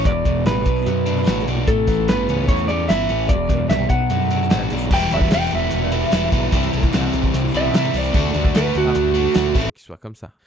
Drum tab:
CC |----------------|----------------|----------------|x---------------|
HH |x-x-x-x-x-x-x-x-|x-x-x-x-x-x-x-x-|x-x-x-x-x-x-x-x-|--x-x-x-x-x-x-x-|
SD |----o-------o---|----o-------o---|----o-------o---|----o-------o---|
BD |o-o---o---------|o-o-----o-------|o-o---o---------|o--o----------o-|

CC |----------------|x-------------x-|
HH |xxxxx-x-x-x-xxx-|--x-x-x-x-x-x---|
SD |----o-------o-o-|----o-------o---|
BD |o--o---o--------|o--o----------o-|